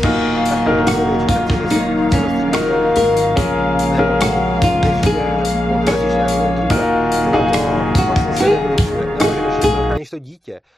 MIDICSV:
0, 0, Header, 1, 6, 480
1, 0, Start_track
1, 0, Tempo, 833333
1, 20, Time_signature, 4, 2, 24, 8
1, 5746, End_track
2, 0, Start_track
2, 0, Title_t, "Nylon-string guitar"
2, 0, Program_c, 0, 24
2, 0, Note_on_c, 0, 70, 88
2, 497, Note_off_c, 0, 70, 0
2, 499, Note_on_c, 0, 66, 80
2, 738, Note_off_c, 0, 66, 0
2, 741, Note_on_c, 0, 65, 76
2, 963, Note_off_c, 0, 65, 0
2, 984, Note_on_c, 0, 63, 84
2, 1205, Note_off_c, 0, 63, 0
2, 1226, Note_on_c, 0, 61, 73
2, 1446, Note_off_c, 0, 61, 0
2, 1460, Note_on_c, 0, 70, 73
2, 1700, Note_off_c, 0, 70, 0
2, 1707, Note_on_c, 0, 70, 88
2, 2400, Note_off_c, 0, 70, 0
2, 2429, Note_on_c, 0, 66, 77
2, 2648, Note_off_c, 0, 66, 0
2, 2670, Note_on_c, 0, 65, 69
2, 2888, Note_off_c, 0, 65, 0
2, 2916, Note_on_c, 0, 68, 87
2, 3365, Note_off_c, 0, 68, 0
2, 3390, Note_on_c, 0, 70, 65
2, 3722, Note_off_c, 0, 70, 0
2, 4597, Note_on_c, 0, 66, 81
2, 4812, Note_off_c, 0, 66, 0
2, 4840, Note_on_c, 0, 68, 96
2, 5287, Note_off_c, 0, 68, 0
2, 5319, Note_on_c, 0, 68, 82
2, 5544, Note_off_c, 0, 68, 0
2, 5551, Note_on_c, 0, 68, 95
2, 5746, Note_off_c, 0, 68, 0
2, 5746, End_track
3, 0, Start_track
3, 0, Title_t, "Grand piano"
3, 0, Program_c, 1, 0
3, 0, Control_c, 1, 64, 127
3, 21, Note_on_c, 1, 63, 56
3, 21, Note_on_c, 1, 65, 58
3, 24, Note_on_c, 1, 46, 52
3, 25, Note_on_c, 1, 66, 56
3, 25, Note_on_c, 1, 70, 65
3, 27, Control_c, 1, 64, 0
3, 134, Control_c, 1, 64, 127
3, 362, Note_off_c, 1, 63, 0
3, 362, Note_off_c, 1, 65, 0
3, 364, Note_off_c, 1, 66, 0
3, 364, Note_off_c, 1, 70, 0
3, 380, Note_on_c, 1, 63, 55
3, 381, Note_on_c, 1, 77, 49
3, 383, Note_on_c, 1, 54, 51
3, 386, Note_on_c, 1, 70, 66
3, 719, Note_off_c, 1, 46, 0
3, 1292, Note_off_c, 1, 63, 0
3, 1292, Note_off_c, 1, 77, 0
3, 1293, Note_off_c, 1, 54, 0
3, 1295, Note_off_c, 1, 70, 0
3, 1457, Note_on_c, 1, 63, 59
3, 1459, Note_on_c, 1, 65, 60
3, 1460, Note_on_c, 1, 66, 55
3, 1461, Note_on_c, 1, 70, 70
3, 1914, Note_off_c, 1, 63, 0
3, 1915, Note_off_c, 1, 65, 0
3, 1916, Note_off_c, 1, 66, 0
3, 1916, Note_off_c, 1, 70, 0
3, 1935, Note_on_c, 1, 61, 64
3, 1937, Note_on_c, 1, 65, 60
3, 1940, Note_on_c, 1, 68, 59
3, 1941, Note_on_c, 1, 70, 68
3, 1947, Control_c, 1, 64, 0
3, 2038, Control_c, 1, 64, 127
3, 2280, Note_off_c, 1, 61, 0
3, 2280, Note_off_c, 1, 65, 0
3, 2282, Note_off_c, 1, 68, 0
3, 2282, Note_off_c, 1, 70, 0
3, 2294, Note_on_c, 1, 61, 58
3, 2297, Note_on_c, 1, 77, 57
3, 2299, Note_on_c, 1, 68, 57
3, 2299, Note_on_c, 1, 70, 68
3, 3209, Note_off_c, 1, 61, 0
3, 3210, Note_off_c, 1, 77, 0
3, 3211, Note_off_c, 1, 68, 0
3, 3211, Note_off_c, 1, 70, 0
3, 3381, Note_on_c, 1, 61, 64
3, 3381, Note_on_c, 1, 65, 61
3, 3382, Note_on_c, 1, 68, 57
3, 3385, Note_on_c, 1, 73, 71
3, 3836, Note_off_c, 1, 61, 0
3, 3837, Note_off_c, 1, 65, 0
3, 3837, Note_off_c, 1, 68, 0
3, 3839, Note_off_c, 1, 73, 0
3, 3861, Note_on_c, 1, 63, 77
3, 3862, Note_on_c, 1, 46, 70
3, 3862, Note_on_c, 1, 65, 70
3, 3864, Note_on_c, 1, 66, 72
3, 3865, Note_on_c, 1, 70, 87
3, 3868, Control_c, 1, 64, 0
3, 3972, Control_c, 1, 64, 127
3, 4202, Note_off_c, 1, 63, 0
3, 4203, Note_off_c, 1, 65, 0
3, 4204, Note_off_c, 1, 66, 0
3, 4204, Note_off_c, 1, 70, 0
3, 4222, Note_on_c, 1, 63, 78
3, 4223, Note_on_c, 1, 77, 74
3, 4225, Note_on_c, 1, 66, 66
3, 4227, Note_on_c, 1, 68, 84
3, 4558, Note_off_c, 1, 46, 0
3, 5133, Note_off_c, 1, 63, 0
3, 5133, Note_off_c, 1, 77, 0
3, 5134, Note_off_c, 1, 66, 0
3, 5136, Note_off_c, 1, 68, 0
3, 5298, Note_on_c, 1, 63, 66
3, 5301, Note_on_c, 1, 65, 56
3, 5302, Note_on_c, 1, 66, 63
3, 5302, Note_on_c, 1, 68, 73
3, 5746, Note_off_c, 1, 63, 0
3, 5746, Note_off_c, 1, 65, 0
3, 5746, Note_off_c, 1, 66, 0
3, 5746, Note_off_c, 1, 68, 0
3, 5746, End_track
4, 0, Start_track
4, 0, Title_t, "String section"
4, 0, Program_c, 2, 48
4, 18, Note_on_c, 2, 77, 64
4, 20, Note_on_c, 2, 54, 58
4, 20, Note_on_c, 2, 58, 61
4, 21, Note_on_c, 2, 51, 60
4, 1920, Note_off_c, 2, 58, 0
4, 1921, Note_off_c, 2, 51, 0
4, 1921, Note_off_c, 2, 54, 0
4, 1938, Note_on_c, 2, 56, 57
4, 1941, Note_on_c, 2, 58, 59
4, 1944, Note_on_c, 2, 49, 62
4, 3840, Note_off_c, 2, 56, 0
4, 3843, Note_off_c, 2, 49, 0
4, 3863, Note_on_c, 2, 51, 68
4, 3863, Note_on_c, 2, 54, 65
4, 5746, Note_off_c, 2, 51, 0
4, 5746, Note_off_c, 2, 54, 0
4, 5746, Note_off_c, 2, 58, 0
4, 5746, Note_off_c, 2, 77, 0
4, 5746, End_track
5, 0, Start_track
5, 0, Title_t, "Sub bass"
5, 0, Program_c, 3, 38
5, 19, Note_on_c, 3, 27, 93
5, 356, Note_off_c, 3, 27, 0
5, 382, Note_on_c, 3, 29, 79
5, 718, Note_off_c, 3, 29, 0
5, 741, Note_on_c, 3, 27, 92
5, 1677, Note_off_c, 3, 27, 0
5, 1704, Note_on_c, 3, 32, 81
5, 1925, Note_off_c, 3, 32, 0
5, 1942, Note_on_c, 3, 34, 84
5, 3838, Note_off_c, 3, 34, 0
5, 3859, Note_on_c, 3, 27, 92
5, 4196, Note_off_c, 3, 27, 0
5, 4221, Note_on_c, 3, 29, 76
5, 4557, Note_off_c, 3, 29, 0
5, 4579, Note_on_c, 3, 27, 94
5, 5516, Note_off_c, 3, 27, 0
5, 5542, Note_on_c, 3, 35, 84
5, 5746, Note_off_c, 3, 35, 0
5, 5746, End_track
6, 0, Start_track
6, 0, Title_t, "Drums"
6, 17, Note_on_c, 9, 49, 80
6, 19, Note_on_c, 9, 36, 85
6, 74, Note_off_c, 9, 49, 0
6, 76, Note_off_c, 9, 36, 0
6, 262, Note_on_c, 9, 42, 55
6, 320, Note_off_c, 9, 42, 0
6, 502, Note_on_c, 9, 42, 88
6, 508, Note_on_c, 9, 37, 94
6, 559, Note_off_c, 9, 42, 0
6, 565, Note_off_c, 9, 37, 0
6, 741, Note_on_c, 9, 36, 74
6, 743, Note_on_c, 9, 42, 63
6, 798, Note_off_c, 9, 36, 0
6, 801, Note_off_c, 9, 42, 0
6, 862, Note_on_c, 9, 36, 71
6, 920, Note_off_c, 9, 36, 0
6, 981, Note_on_c, 9, 42, 65
6, 1039, Note_off_c, 9, 42, 0
6, 1220, Note_on_c, 9, 42, 65
6, 1221, Note_on_c, 9, 36, 72
6, 1277, Note_off_c, 9, 42, 0
6, 1278, Note_off_c, 9, 36, 0
6, 1458, Note_on_c, 9, 42, 74
6, 1467, Note_on_c, 9, 37, 86
6, 1516, Note_off_c, 9, 42, 0
6, 1524, Note_off_c, 9, 37, 0
6, 1703, Note_on_c, 9, 42, 59
6, 1761, Note_off_c, 9, 42, 0
6, 1824, Note_on_c, 9, 42, 44
6, 1881, Note_off_c, 9, 42, 0
6, 1941, Note_on_c, 9, 36, 94
6, 1941, Note_on_c, 9, 42, 81
6, 1999, Note_off_c, 9, 36, 0
6, 1999, Note_off_c, 9, 42, 0
6, 2183, Note_on_c, 9, 42, 56
6, 2241, Note_off_c, 9, 42, 0
6, 2423, Note_on_c, 9, 42, 82
6, 2429, Note_on_c, 9, 37, 101
6, 2480, Note_off_c, 9, 42, 0
6, 2487, Note_off_c, 9, 37, 0
6, 2660, Note_on_c, 9, 36, 79
6, 2661, Note_on_c, 9, 42, 69
6, 2718, Note_off_c, 9, 36, 0
6, 2718, Note_off_c, 9, 42, 0
6, 2781, Note_on_c, 9, 36, 73
6, 2838, Note_off_c, 9, 36, 0
6, 2897, Note_on_c, 9, 42, 73
6, 2899, Note_on_c, 9, 36, 78
6, 2955, Note_off_c, 9, 42, 0
6, 2957, Note_off_c, 9, 36, 0
6, 3138, Note_on_c, 9, 42, 58
6, 3196, Note_off_c, 9, 42, 0
6, 3379, Note_on_c, 9, 42, 77
6, 3387, Note_on_c, 9, 37, 87
6, 3437, Note_off_c, 9, 42, 0
6, 3445, Note_off_c, 9, 37, 0
6, 3619, Note_on_c, 9, 42, 65
6, 3676, Note_off_c, 9, 42, 0
6, 3859, Note_on_c, 9, 42, 80
6, 3860, Note_on_c, 9, 36, 89
6, 3917, Note_off_c, 9, 36, 0
6, 3917, Note_off_c, 9, 42, 0
6, 4100, Note_on_c, 9, 42, 60
6, 4157, Note_off_c, 9, 42, 0
6, 4339, Note_on_c, 9, 42, 90
6, 4345, Note_on_c, 9, 37, 98
6, 4396, Note_off_c, 9, 42, 0
6, 4402, Note_off_c, 9, 37, 0
6, 4580, Note_on_c, 9, 36, 75
6, 4580, Note_on_c, 9, 42, 68
6, 4637, Note_off_c, 9, 36, 0
6, 4637, Note_off_c, 9, 42, 0
6, 4700, Note_on_c, 9, 36, 81
6, 4758, Note_off_c, 9, 36, 0
6, 4818, Note_on_c, 9, 42, 72
6, 4876, Note_off_c, 9, 42, 0
6, 5056, Note_on_c, 9, 42, 63
6, 5059, Note_on_c, 9, 36, 76
6, 5113, Note_off_c, 9, 42, 0
6, 5116, Note_off_c, 9, 36, 0
6, 5299, Note_on_c, 9, 42, 80
6, 5307, Note_on_c, 9, 37, 90
6, 5357, Note_off_c, 9, 42, 0
6, 5365, Note_off_c, 9, 37, 0
6, 5538, Note_on_c, 9, 42, 62
6, 5596, Note_off_c, 9, 42, 0
6, 5746, End_track
0, 0, End_of_file